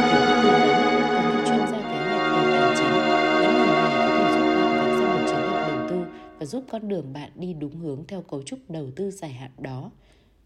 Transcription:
0.00 1.58 D#2 soft
0.00 1.58 B3 medium
0.00 1.58 G#4 soft
0.00 1.58 F#5 medium
0.00 1.39 D#6 soft
0.00 0.60 F6 soft
0.00 1.39 F#6 soft
1.81 5.65 D#2 soft
1.81 5.66 D#2 soft
1.81 5.65 D#4 soft
1.81 5.65 F#4 soft
1.81 5.66 F5 soft
1.81 4.47 D#6 soft
1.81 3.23 F6 soft
1.81 2.93 A#6 soft
3.23 3.69 F#6 soft

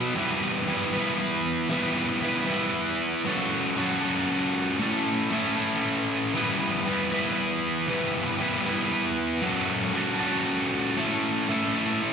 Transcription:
0.00 0.15 B2 medium
0.00 0.15 F#3 medium
0.00 0.15 B3 loud
0.15 1.69 E3 loud
0.15 0.66 G3 loud
0.15 0.67 B3 loud
0.15 0.69 E4 loud
0.15 0.70 B4 loud
0.67 1.19 G3 medium
0.67 0.95 B3 medium
0.67 0.94 E4 medium
0.67 0.92 B4 medium
0.93 1.70 B3 medium
0.93 1.71 E4 medium
0.93 1.72 B4 medium
1.70 2.48 E3 loud
1.70 2.20 G3 medium
1.70 2.21 B3 loud
1.70 2.22 E4 loud
1.70 2.23 B4 loud
2.21 2.73 G3 medium
2.21 2.49 B3 medium
2.21 2.48 E4 medium
2.21 2.46 B4 loud
2.47 3.25 B3 medium
2.47 3.25 E4 medium
2.47 3.23 B4 medium
3.25 3.75 F#3 loud
3.25 3.77 C#4 loud
3.25 3.77 F#4 loud
3.25 3.79 A4 loud
3.76 4.28 F#3 medium
3.76 4.03 C#4 medium
3.76 4.02 F#4 medium
3.76 4.00 A4 medium
4.01 4.79 C#4 medium
4.01 4.79 F#4 medium
4.01 4.77 A4 medium
4.79 5.30 A3 loud
4.79 5.31 C#4 loud
4.79 5.33 E4 loud
4.79 5.33 A4 loud
5.31 5.83 A3 medium
5.31 5.58 C#4 medium
5.31 5.57 E4 medium
5.31 5.55 A4 medium
5.56 6.34 C#4 medium
5.56 6.36 E4 medium
5.56 6.32 A4 medium
6.34 7.87 E3 medium
6.34 6.86 G3 medium
6.34 6.87 B3 loud
6.34 6.88 E4 loud
6.34 6.88 B4 loud
6.86 7.37 G3 medium
6.86 7.14 B3 loud
6.86 7.13 E4 medium
6.86 7.11 B4 medium
7.12 7.88 B3 medium
7.12 7.89 E4 medium
7.12 7.90 B4 medium
7.88 8.65 E3 loud
7.88 8.37 G3 loud
7.88 8.38 B3 loud
7.88 8.39 E4 loud
7.88 8.40 B4 loud
8.38 8.91 G3 medium
8.38 8.67 B3 medium
8.38 8.66 E4 medium
8.38 8.64 B4 medium
8.65 9.43 B3 medium
8.65 9.42 E4 medium
8.65 9.41 B4 medium
9.42 9.92 F#3 loud
9.42 9.95 C#4 loud
9.42 9.95 F#4 loud
9.42 9.97 A4 loud
9.94 10.46 F#3 medium
9.94 10.21 C#4 medium
9.94 10.20 F#4 medium
9.94 10.18 A4 medium
10.19 10.97 C#4 medium
10.19 10.96 F#4 medium
10.19 10.96 A4 medium
10.97 11.47 A3 medium
10.97 11.48 C#4 loud
10.97 11.49 E4 loud
10.97 11.51 A4 loud
11.49 12.01 A3 medium
11.49 11.76 C#4 medium
11.49 11.75 E4 medium
11.49 11.73 A4 medium
11.74 12.12 C#4 medium
11.74 12.12 E4 medium
11.74 12.12 A4 medium

